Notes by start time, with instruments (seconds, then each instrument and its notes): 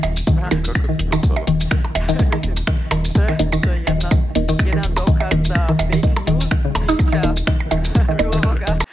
0.03 analog synth bass D#1, closed hi-hat, percussion blips
0.17 shaker
0.27 synth arpeggio sound D#3, kick, shaker
0.51 analog synth bass D#1, synth arpeggio sound D#3, synth stab D#4 A#4 D#5, closed hi-hat, percussion blips
0.65 shaker
0.75 finger snap, kick, shaker
0.89 synth arpeggio sound D#3
0.99 analog synth bass D#1, closed hi-hat
1.12 synth arpeggio sound D#3, percussion blips, shaker
1.23 kick, shaker
1.36 percussion blips
1.47 analog synth bass D#1, synth arpeggio sound D#3, synth stab D#4 A#4 D#5, closed hi-hat
1.61 shaker
1.71 synth arpeggio sound D#3, finger snap, kick, percussion blips, shaker
1.84 percussion blips
1.95 analog synth bass D#1, closed hi-hat, percussion blips
2.09 synth arpeggio sound D#3, shaker
2.19 synth stab D#4 A#4 D#5, kick, shaker
2.32 synth arpeggio sound D#3, percussion blips
2.43 analog synth bass D#1, closed hi-hat
2.57 shaker
2.67 synth arpeggio sound D#3, finger snap, kick, shaker
2.91 analog synth bass D#1, synth arpeggio sound D#3, closed hi-hat, percussion blips
3.05 shaker
3.15 kick, shaker
3.28 synth arpeggio sound D#3, percussion blips
3.39 analog synth bass D#1, synth stab D#4 A#4 D#5, closed hi-hat
3.52 synth arpeggio sound D#3, percussion blips, shaker
3.63 finger snap, kick, shaker
3.87 analog synth bass D#1, synth arpeggio sound D#3, closed hi-hat, percussion blips
4.01 shaker
4.11 synth arpeggio sound D#3, kick, percussion blips, shaker
4.35 analog synth bass D#1, synth stab D#4 A#4 D#5, closed hi-hat
4.49 synth arpeggio sound D#3, shaker
4.59 finger snap, kick, shaker
4.72 synth arpeggio sound D#3, percussion blips
4.83 analog synth bass D#1, closed hi-hat
4.96 percussion blips, shaker
5.07 synth arpeggio sound D#3, kick, shaker
5.20 percussion blips
5.31 analog synth bass D#1, synth arpeggio sound D#3, synth stab D#4 A#4 D#5, closed hi-hat, percussion blips
5.45 shaker
5.55 finger snap, kick, shaker
5.68 synth arpeggio sound D#3, percussion blips
5.79 analog synth bass D#1, closed hi-hat, percussion blips
5.92 synth arpeggio sound D#3, percussion blips, shaker
6.03 synth stab D#4 A#4 D#5, kick, shaker
6.16 percussion blips
6.27 analog synth bass D#1, synth arpeggio sound D#3, closed hi-hat
6.41 shaker
6.51 synth arpeggio sound D#3, finger snap, kick, percussion blips, shaker
6.65 synth arpeggio sound C#3
6.75 analog synth bass D#1, closed hi-hat, percussion blips
6.88 synth arpeggio sound D#4, shaker
6.99 kick, percussion blips, shaker
7.12 synth arpeggio sound D#3, percussion blips
7.23 analog synth bass D#1, synth stab D#4 A#4 D#5, closed hi-hat
7.37 shaker
7.47 synth arpeggio sound D#3, finger snap, kick, shaker
7.60 percussion blips
7.71 analog synth bass D#1, synth arpeggio sound D#3, closed hi-hat, percussion blips
7.85 shaker
7.95 kick, shaker
8.08 synth arpeggio sound D#3
8.19 analog synth bass D#1, synth stab D#4 A#4 D#5, closed hi-hat, percussion blips
8.32 synth arpeggio sound D#3, shaker
8.43 finger snap, kick, shaker
8.67 analog synth bass D#1, synth arpeggio sound D#3, closed hi-hat
8.80 percussion blips, shaker